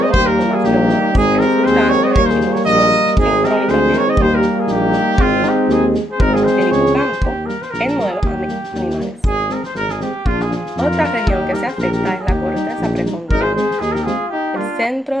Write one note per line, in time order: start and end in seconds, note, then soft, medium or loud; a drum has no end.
0.00 0.14 G#3 medium
0.00 0.15 C4 medium
0.00 0.11 D#5 loud
0.05 0.16 C5 medium
0.11 0.42 D#2 medium
0.11 1.19 G3 medium
0.11 1.12 A#3 medium
0.11 0.28 C5 loud
0.11 kick medium
0.16 0.31 G4 loud
0.26 0.55 A#4 loud
0.31 0.56 G4 medium
0.39 snare soft
0.54 0.69 F4 medium
0.54 0.66 G#4 medium
0.64 0.94 A#1 loud
0.64 1.16 D#4 loud
0.64 1.15 G4 loud
0.64 snare soft
0.89 snare soft
1.13 1.43 G#1 loud
1.13 2.17 C4 loud
1.13 1.40 G#4 loud
1.13 kick medium
1.18 2.19 G#3 medium
1.18 1.46 D#4 medium
1.39 1.66 A#4 loud
1.39 snare soft
1.45 1.71 G4 medium
1.65 1.94 D#2 medium
1.65 1.90 C5 loud
1.65 snare soft
1.69 1.95 G#4 medium
1.89 2.05 C#5 loud
1.89 snare soft
1.94 2.09 A#4 medium
2.04 2.19 C5 medium
2.04 2.13 D#5 medium
2.12 3.18 A#3 medium
2.12 2.27 C#5 loud
2.12 kick medium
2.17 2.44 D#2 medium
2.17 3.19 G3 medium
2.17 2.33 A#4 loud
2.26 2.54 C5 medium
2.26 snare soft
2.31 2.60 G#4 medium
2.41 snare soft
2.52 2.65 C#5 medium
2.52 snare soft
2.58 2.68 A#4 medium
2.65 2.95 A#1 medium
2.65 3.15 A#4 medium
2.65 3.13 D#5 loud
2.65 snare soft
2.79 snare soft
2.91 snare soft
3.06 snare soft
3.17 3.46 G#1 loud
3.17 4.19 G#3 medium
3.17 4.20 C4 medium
3.17 3.46 D#4 medium
3.17 3.46 G#4 loud
3.17 kick medium
3.44 3.70 G4 medium
3.44 3.71 A#4 medium
3.44 snare soft
3.68 3.96 D2 medium
3.68 3.95 G#4 medium
3.68 3.99 C5 loud
3.68 snare soft
3.92 4.09 A#4 medium
3.92 snare soft
3.98 4.11 C#5 loud
4.07 4.19 C5 medium
4.07 4.23 D#5 loud
4.17 4.47 D#2 loud
4.17 5.21 G3 medium
4.17 5.19 A#3 loud
4.17 4.31 G4 medium
4.17 kick medium
4.21 4.36 C5 loud
4.31 4.57 G4 medium
4.31 4.61 A#4 medium
4.42 snare soft
4.56 4.69 F4 medium
4.60 4.73 G#4 medium
4.67 4.97 A#1 medium
4.67 5.19 D#4 medium
4.67 snare soft
4.71 5.23 G4 loud
4.92 snare soft
5.17 5.48 G#1 medium
5.17 6.03 G#3 medium
5.17 5.46 C4 medium
5.17 6.00 C4 medium
5.17 5.50 F4 loud
5.17 kick medium
5.43 5.71 D#4 medium
5.43 snare soft
5.48 5.74 G4 medium
5.69 5.97 D#2 loud
5.69 5.84 D#4 medium
5.69 5.85 G#4 loud
5.69 snare soft
5.94 snare soft
6.09 6.23 G#4 medium
6.09 6.22 C5 medium
6.17 6.48 G#1 loud
6.17 7.00 G#3 medium
6.17 6.98 C4 medium
6.17 6.35 A#4 loud
6.17 kick medium
6.22 6.36 D#4 medium
6.34 6.44 F4 medium
6.34 6.46 G#4 medium
6.34 snare soft
6.43 6.68 G#4 medium
6.43 6.73 C5 medium
6.47 snare soft
6.59 snare soft
6.68 6.95 G#4 medium
6.68 6.95 C#5 loud
6.72 6.99 C#2 loud
6.72 snare soft
6.86 snare soft
6.95 7.19 G#4 medium
6.95 7.19 C5 medium
7.12 snare soft
7.22 7.50 D#2 medium
7.22 7.47 G4 medium
7.22 kick medium
7.45 7.57 G3 medium
7.45 7.56 A#3 soft
7.45 7.64 A#4 medium
7.45 snare soft
7.62 7.72 C5 medium
7.62 snare soft
7.70 8.01 A#1 medium
7.70 7.84 A#4 medium
7.70 snare soft
7.84 8.12 A#4 medium
7.84 snare soft
7.97 8.07 G3 medium
7.97 8.08 A#3 soft
7.97 snare soft
8.11 8.27 G#4 medium
8.22 8.50 D#2 medium
8.22 9.00 G4 medium
8.22 kick medium
8.48 8.59 G3 medium
8.48 8.58 A#3 medium
8.48 snare soft
8.63 snare soft
8.73 9.01 D#2 medium
8.73 snare soft
8.90 snare soft
8.99 9.09 G3 medium
8.99 9.09 A#3 soft
8.99 snare soft
9.24 9.52 G#1 medium
9.24 9.54 G#4 loud
9.24 kick medium
9.49 9.60 G#3 medium
9.49 9.60 C4 medium
9.49 9.64 A#4 medium
9.49 snare soft
9.63 9.75 C5 medium
9.63 snare soft
9.75 10.03 G#1 medium
9.75 9.92 A#4 loud
9.75 snare soft
9.89 10.01 G#4 medium
9.89 snare soft
10.00 10.11 G#3 medium
10.00 10.10 C4 soft
10.00 10.28 G4 medium
10.00 snare soft
10.25 10.54 A#1 medium
10.25 10.43 F4 medium
10.25 kick medium
10.31 10.47 D4 medium
10.40 10.53 G#4 medium
10.40 snare soft
10.45 10.53 F4 medium
10.50 10.61 F3 medium
10.50 10.60 D4 soft
10.50 10.79 F4 medium
10.50 snare soft
10.55 10.80 G#4 medium
10.66 snare soft
10.77 11.05 F2 medium
10.77 11.30 F4 medium
10.77 11.30 A#4 medium
10.77 snare soft
10.91 snare soft
11.00 11.12 F3 medium
11.00 11.11 D4 medium
11.00 snare soft
11.16 snare soft
11.26 11.55 D#2 medium
11.26 11.57 D#4 medium
11.26 11.55 G4 medium
11.26 kick medium
11.52 11.63 G3 medium
11.52 11.63 D#4 soft
11.52 11.69 G4 medium
11.52 11.67 A#4 medium
11.52 snare soft
11.66 11.72 G4 soft
11.66 11.73 C5 medium
11.66 snare soft
11.70 11.75 G#4 soft
11.70 11.79 C5 medium
11.75 12.06 A#1 medium
11.75 11.80 G#4 medium
11.75 snare soft
11.80 11.93 G4 medium
11.80 11.92 A#4 medium
11.92 12.16 G4 medium
11.92 12.12 A#4 medium
11.92 snare soft
12.02 12.14 G3 medium
12.02 12.12 D#4 medium
12.02 snare soft
12.12 12.22 A#4 medium
12.16 12.22 G4 soft
12.21 12.34 F4 medium
12.21 12.31 G#4 medium
12.26 12.55 D#2 medium
12.26 13.05 G4 medium
12.26 kick medium
12.33 13.07 D#4 medium
12.54 12.65 G3 medium
12.54 12.65 D#4 medium
12.54 snare soft
12.69 snare soft
12.78 13.06 A#1 medium
12.82 snare soft
12.95 snare soft
13.04 13.15 G3 medium
13.04 13.15 D#4 medium
13.04 snare soft
13.29 13.57 G#1 medium
13.29 13.43 D#4 loud
13.29 13.43 A#4 loud
13.29 kick medium
13.41 13.55 G#4 medium
13.41 13.54 C5 loud
13.54 13.66 G#3 medium
13.54 13.66 C4 medium
13.54 13.83 G#4 medium
13.54 13.81 C5 medium
13.54 snare soft
13.71 snare soft
13.79 14.09 D#2 medium
13.79 13.96 D#4 medium
13.79 13.93 G#4 loud
13.79 snare soft
13.92 14.08 G4 medium
13.92 14.05 A#4 medium
13.92 snare soft
14.04 14.17 G#3 medium
14.04 14.15 C4 medium
14.04 14.32 F4 medium
14.04 14.28 G#4 medium
14.04 snare soft
14.29 14.59 D#4 medium
14.29 14.58 G4 medium
14.56 14.66 G3 medium
14.56 14.67 A#3 soft
14.56 14.86 D4 medium
14.56 14.86 F4 medium